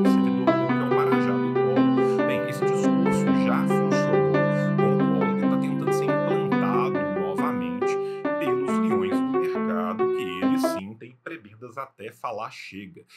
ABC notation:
X:1
M:5/4
L:1/8
Q:1/4=139
K:Bphr
V:1 name="Grand piano"
C2 E B, G B,2 G C G | D2 G C A C2 G D G | D2 G C A C2 G D G | B, F D G B,2 G2 D F |
A, F C F A,2 F2 C E |]
V:2 name="Ambient pad"
[C,A,GB]8- [C,A,GB]2 | [D,G,Ec]8- [D,G,Ec]2- | [D,G,Ec]8- [D,G,Ec]2 | z8 z2 |
z8 z2 |]